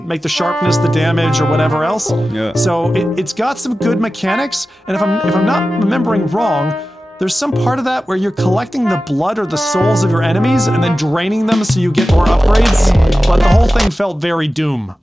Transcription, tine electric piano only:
0.66 1.50 A#2 medium
0.66 1.50 D4 medium
0.66 1.50 F4 medium
0.66 1.50 G#4 medium
0.66 1.50 C5 loud
1.52 1.68 A#2 medium
1.52 1.68 D4 medium
1.52 1.68 F4 medium
1.52 1.68 G#4 medium
1.52 1.68 C5 medium
2.09 2.25 A#2 medium
2.09 2.25 D4 medium
2.09 2.25 F4 medium
2.09 2.25 G#4 medium
2.09 2.25 C5 medium
2.55 2.65 A#2 medium
2.55 2.65 D4 medium
2.55 2.65 F4 medium
2.55 2.65 G#4 medium
2.55 2.65 D5 medium
2.84 2.93 A#2 medium
2.84 2.93 D4 medium
2.84 2.93 F4 medium
2.84 2.93 G#4 medium
2.84 2.93 C5 medium
2.95 3.11 F3 medium
2.95 3.11 D#4 medium
2.95 3.11 G4 medium
2.95 3.11 G#4 medium
2.95 3.11 C5 medium
3.81 3.97 F3 medium
3.81 3.96 D#4 medium
3.81 3.96 G4 medium
3.81 3.97 G#4 medium
3.81 3.96 C5 medium
5.24 6.07 F3 medium
5.24 6.07 D#4 medium
5.24 6.07 G4 medium
5.24 6.07 G#4 medium
5.24 6.07 C5 loud
6.10 6.25 F3 medium
6.10 6.25 D#4 medium
6.10 6.25 G4 medium
6.10 6.25 G#4 medium
6.10 6.25 C5 medium
7.52 7.68 A#2 medium
7.52 7.68 D4 medium
7.52 7.68 F4 medium
7.52 7.68 G#4 medium
7.52 7.68 C5 medium
8.38 8.54 A#2 medium
8.38 8.54 D4 medium
8.38 8.54 F4 medium
8.38 8.54 G#4 medium
8.38 8.54 C5 medium
9.81 10.64 A#2 medium
9.81 10.64 D4 medium
9.81 10.64 F4 medium
9.81 10.64 G#4 medium
9.81 10.64 C5 loud
10.66 10.82 A#2 medium
10.66 10.82 D4 medium
10.66 10.82 F4 medium
10.66 10.82 G#4 medium
10.66 10.82 C5 medium
12.09 12.25 D#4 medium
12.09 12.25 G4 medium
12.09 12.25 G#4 medium
12.09 12.25 C5 medium
12.95 13.11 D#4 medium
12.95 13.11 G4 medium
12.95 13.11 G#4 medium
12.95 13.11 C5 medium

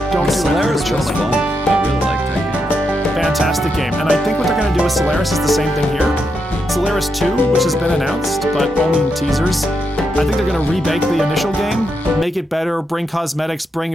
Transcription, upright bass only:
0.00 0.39 G1 medium
0.45 0.77 D2 loud
0.80 0.96 A1 medium
0.97 1.78 G1 medium
1.84 2.32 C2 medium
2.35 3.16 G1 loud
3.22 3.71 D2 medium
3.74 4.55 G1 loud
4.61 5.09 C2 medium
5.13 5.94 G1 loud
5.99 6.32 D2 medium
6.34 6.50 A1 medium
6.51 7.32 G1 medium
7.38 7.86 C2 medium
7.89 8.71 G1 medium
8.76 9.24 D2 medium
9.28 10.09 G1 loud
10.15 10.63 C2 medium
10.66 11.47 G1 medium
11.53 11.85 D2 medium
11.88 12.04 A1 medium
12.05 12.23 G1 medium

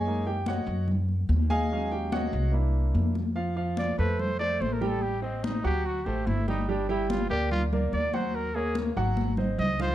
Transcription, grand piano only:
0.00 0.24 G#4 medium
0.00 0.24 C#5 medium
0.00 0.24 D#5 medium
0.00 0.24 G#5 loud
0.06 0.33 G#3 medium
0.06 0.34 A#3 medium
0.06 0.34 D#4 medium
0.27 0.47 G4 medium
0.27 0.46 G5 medium
0.48 0.86 F#4 medium
0.48 0.86 C#5 medium
0.48 0.86 D#5 medium
0.48 0.86 F#5 medium
1.50 1.89 G#4 medium
1.50 1.89 D#5 medium
1.50 1.71 F5 medium
1.50 1.89 G#5 loud
1.72 2.50 F#3 medium
1.72 2.50 G#3 medium
1.72 2.51 C#4 medium
1.72 2.51 F5 medium
1.92 2.12 G4 medium
1.92 2.12 G5 medium
2.13 2.51 F#4 medium
2.13 2.51 C#5 medium
2.13 2.51 D#5 medium
2.13 2.51 F#5 loud
2.52 3.12 A#3 medium
2.52 3.12 D4 medium
2.52 3.13 E4 medium
3.35 3.53 F3 medium
3.35 3.53 F4 medium
3.35 3.53 F5 medium
3.56 3.91 F3 medium
3.56 3.91 F4 medium
3.56 3.91 F5 medium
3.99 4.33 A3 medium
3.99 4.33 A4 medium
3.99 4.33 C5 medium
4.40 4.74 A3 medium
4.40 4.74 A4 medium
4.40 4.74 C5 medium
4.81 5.15 G3 medium
4.81 5.15 G4 medium
4.81 5.16 G5 medium
5.22 5.56 C4 medium
5.22 5.57 C5 medium
5.22 5.57 D#5 medium
5.64 5.98 F#3 medium
5.64 5.98 F#4 medium
5.64 5.99 F#5 medium
6.06 6.40 A3 medium
6.06 6.40 A4 medium
6.06 6.40 C5 medium
6.48 6.65 G3 medium
6.48 6.65 G4 medium
6.48 6.65 G5 medium
6.69 6.85 G3 medium
6.69 6.86 G4 medium
6.69 6.86 G5 medium
6.89 7.23 G3 medium
6.89 7.23 G4 medium
6.89 7.23 G5 medium
7.30 7.64 A#3 medium
7.30 7.65 A#4 medium
7.30 7.65 D5 medium
7.73 8.06 A#3 medium
7.73 8.06 A#4 medium
7.73 8.07 D5 medium
8.14 8.47 F#3 medium
8.14 8.48 F#4 medium
8.14 8.48 F#5 medium
8.56 8.89 A#3 medium
8.56 8.89 A#4 medium
8.56 8.90 C#5 medium
8.97 9.30 F#3 medium
8.97 9.31 F#4 medium
8.97 9.31 F#5 medium
9.38 9.72 C4 medium
9.38 9.72 C5 medium
9.38 9.72 D#5 medium
9.80 9.94 F3 medium
9.80 9.94 F4 medium
9.80 9.94 F5 medium

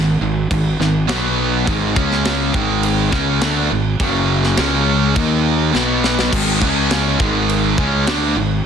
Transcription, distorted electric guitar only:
0.00 0.16 G#2 medium
0.00 0.16 D#3 medium
0.21 0.45 G#2 medium
0.21 0.45 D#3 medium
0.51 0.74 G#2 medium
0.51 0.74 D#3 medium
0.80 1.03 G#2 medium
0.80 1.03 D#3 medium
1.07 1.65 B2 medium
1.07 1.66 F#3 loud
1.07 1.66 B3 loud
1.66 1.95 G#2 loud
1.66 1.95 D#3 loud
1.66 1.95 G#3 loud
1.95 2.53 C#3 medium
1.95 2.53 G#3 medium
1.95 2.54 C#4 loud
2.54 3.11 G#2 medium
2.54 3.11 D#3 loud
2.54 3.11 G#3 loud
3.12 3.40 C#3 medium
3.12 3.41 G#3 medium
3.12 3.41 C#4 loud
3.42 3.70 D3 loud
3.42 3.70 A3 loud
3.42 3.70 D4 loud
3.71 3.94 G#2 medium
3.71 3.94 D#3 medium
4.00 4.57 F#2 medium
4.00 4.57 C#3 loud
4.00 4.58 F#3 loud
4.58 5.15 C#3 medium
4.58 5.15 G#3 loud
4.58 5.16 C#4 loud
5.16 5.74 D#3 loud
5.16 5.75 A#3 loud
5.16 5.76 D#4 loud
5.74 6.32 B2 medium
5.74 6.32 F#3 loud
5.74 6.32 B3 loud
6.33 6.61 G#2 medium
6.33 6.62 D#3 loud
6.33 6.61 G#3 loud
6.62 7.19 C#3 medium
6.62 7.19 G#3 medium
6.62 7.20 C#4 loud
7.20 7.77 G#2 medium
7.20 7.78 D#3 loud
7.20 7.77 G#3 loud
7.78 8.06 C#3 medium
7.78 8.06 G#3 loud
7.78 8.07 C#4 medium
8.06 8.35 D3 medium
8.06 8.35 A3 medium
8.06 8.36 D4 loud
8.37 8.60 G#2 medium
8.37 8.60 D#3 medium

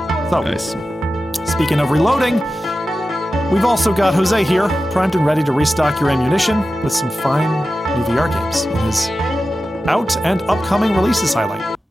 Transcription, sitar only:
0.09 0.75 C#4 medium
0.09 0.21 A4 soft
0.23 0.33 A4 soft
0.34 0.44 A4 soft
0.45 0.54 A4 soft
0.55 0.66 A4 soft
0.67 0.78 A4 soft
0.79 1.01 A4 soft
1.14 1.35 A4 soft
1.38 1.59 A4 soft
1.48 1.60 E4 loud
1.60 1.72 B4 loud
1.72 1.84 A4 loud
1.83 1.94 F#4 loud
1.96 2.07 C#4 medium
2.07 2.17 A3 medium
2.18 2.30 B3 medium
2.30 2.41 C#4 medium
2.52 2.74 A4 soft
2.64 2.87 E4 loud
2.76 2.97 A4 soft
2.87 3.09 F#4 loud
2.99 3.20 A4 soft
3.09 3.33 E4 medium
3.22 3.43 A4 soft
3.33 3.56 C#4 medium
3.45 3.66 A4 soft
3.56 3.79 E4 loud
3.68 3.89 A4 soft
3.80 4.01 E4 medium
4.03 4.23 C#4 loud
4.13 4.34 A4 soft
4.23 4.47 B3 loud
4.35 4.57 A4 soft
4.48 4.65 A3 medium
4.64 4.70 E4 medium
4.69 5.34 C#4 medium
4.81 4.90 A4 soft
4.91 5.01 A4 soft
5.03 5.14 A4 soft
5.16 5.25 A4 soft
5.26 5.47 A4 soft
5.49 5.59 A4 soft
5.60 5.70 A4 soft
5.71 5.92 A4 soft
5.83 6.04 E4 loud
5.95 6.15 A4 soft
6.05 6.37 F#4 loud
6.16 6.26 A4 soft
6.27 6.48 A4 soft
6.38 7.02 E4 loud
6.49 6.60 A4 soft
6.61 6.71 A4 soft
6.73 6.82 A4 soft
6.83 6.94 A4 soft
6.95 7.05 A4 soft
7.06 7.27 A4 soft
7.18 7.35 E4 loud
7.35 7.41 A4 medium
7.41 7.62 F#4 medium
7.52 7.73 A4 soft
7.64 7.86 E4 medium
7.76 7.96 A4 soft
7.87 8.09 C#4 medium
7.97 8.17 A4 soft
8.09 8.29 E4 loud
8.20 8.40 A4 soft
8.31 8.53 E4 loud
8.42 8.62 A4 soft
8.53 8.73 C#4 loud
8.63 8.84 A4 soft
8.75 8.97 B3 loud
8.86 9.06 A4 soft
8.98 9.20 A3 medium
9.09 9.28 A4 soft
9.20 9.81 C#4 medium
9.31 9.40 A4 soft
9.41 9.51 A4 soft
9.52 9.62 A4 soft
9.63 9.83 A4 soft
9.84 9.95 A4 soft
9.96 10.05 A4 soft
10.07 10.17 A4 soft
10.18 10.28 A4 soft
10.29 10.39 A4 soft
10.40 10.60 A4 soft
10.52 10.62 F#4 medium
10.62 10.73 E4 medium
10.73 10.84 F#4 loud
10.83 10.94 A4 loud
10.94 11.05 F#4 loud
11.05 11.16 E4 medium
11.16 11.27 A4 medium
11.27 11.37 C#4 medium
11.39 11.47 A4 soft
11.48 11.68 A4 soft
11.60 11.75 E4 loud
11.70 11.75 A4 soft

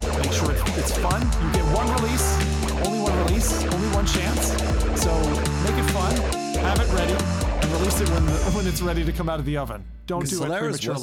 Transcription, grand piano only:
1.54 2.11 A4 loud
2.19 2.76 G4 medium
2.84 3.41 F4 loud
3.50 4.07 E4 loud
4.15 4.94 E4 loud
5.02 5.59 A4 loud
5.67 6.24 G4 loud
6.32 6.89 F4 loud
6.98 7.54 D4 loud
7.63 8.27 D4 loud
8.28 8.44 D4 medium

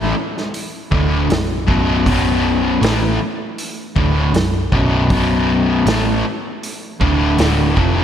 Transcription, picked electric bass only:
0.00 0.12 A1 medium
0.92 1.27 D1 medium
1.29 1.65 B0 medium
1.68 2.03 B0 medium
2.06 2.78 B0 medium
2.82 3.17 A1 medium
3.96 4.32 D1 medium
4.33 4.69 B0 medium
4.72 5.08 B0 medium
5.10 5.82 B0 medium
5.85 6.21 A1 medium
7.00 7.36 D1 medium
7.39 7.74 D1 medium
7.77 8.03 F1 medium

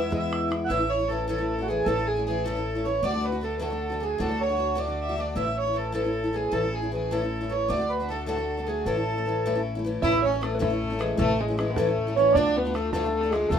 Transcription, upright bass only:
0.00 0.67 E2 medium
0.70 1.84 A1 medium
1.86 3.01 A1 medium
3.02 4.17 D2 medium
4.20 5.34 D2 medium
5.36 6.50 A1 medium
6.52 7.67 A1 medium
7.70 8.84 D2 medium
8.86 10.00 A1 medium
10.02 11.17 A1 medium
11.18 12.33 A1 medium
12.34 13.49 D2 medium
13.50 13.59 D2 medium

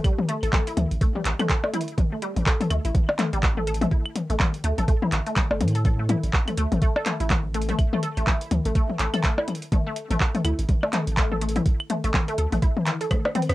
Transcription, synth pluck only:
0.04 0.11 G3 loud
0.28 0.35 A3 loud
0.43 0.45 A4 medium
0.53 0.57 A3 medium
0.67 0.72 E4 medium
1.01 1.04 A3 medium
1.15 1.20 G3 loud
1.40 1.44 A3 loud
1.50 1.52 A4 medium
1.64 1.67 A3 medium
1.74 1.81 E4 medium
2.12 2.14 A3 medium
2.22 2.29 G3 loud
2.46 2.53 A3 loud
2.61 2.63 A4 medium
2.70 2.75 A3 medium
2.85 2.90 E4 medium
3.19 3.22 A3 medium
3.33 3.38 G3 loud
3.57 3.62 A3 loud
3.67 3.70 A4 medium
3.81 3.85 A3 medium
3.91 3.98 E4 medium
4.30 4.32 A3 medium
4.40 4.47 G3 loud
4.64 4.71 A3 loud
4.78 4.80 A4 medium
4.88 4.93 A3 medium
5.03 5.07 E4 medium
5.27 5.29 A3 medium
5.37 5.41 G3 medium
5.51 5.56 A3 medium
5.75 5.78 A4 medium
5.85 5.88 A4 medium
5.99 6.02 A3 medium
6.09 6.16 E4 medium
6.48 6.50 A3 medium
6.58 6.62 A3 loud
6.82 6.89 A3 loud
6.96 6.98 A4 medium
7.06 7.11 A3 medium
7.20 7.25 E4 medium
7.54 7.57 A3 medium
7.69 7.72 A3 loud
7.93 7.98 A3 loud
8.03 8.06 A4 medium
8.17 8.20 A3 medium
8.27 8.34 E4 medium
8.66 8.68 A3 medium
8.75 8.80 A3 loud
9.00 9.06 A3 loud
9.14 9.16 A4 medium
9.24 9.28 A3 medium
9.38 9.43 E4 medium
9.72 9.75 A3 medium
9.87 9.90 A3 loud
10.11 10.15 A3 loud
10.21 10.23 A4 medium
10.35 10.38 A3 medium
10.45 10.52 E4 medium
10.83 10.85 A3 medium
10.93 10.98 A3 loud
11.17 11.24 A3 loud
11.32 11.34 A4 medium
11.41 11.46 A3 medium
11.56 11.61 E4 medium
11.90 11.93 A3 medium
12.04 12.07 A3 loud
12.28 12.33 A3 loud
12.38 12.41 A4 medium
12.53 12.56 A3 medium
12.62 12.69 E4 medium
12.87 12.89 E3 loud
13.01 13.04 A4 loud
13.11 13.15 A3 medium
13.35 13.42 C4 loud

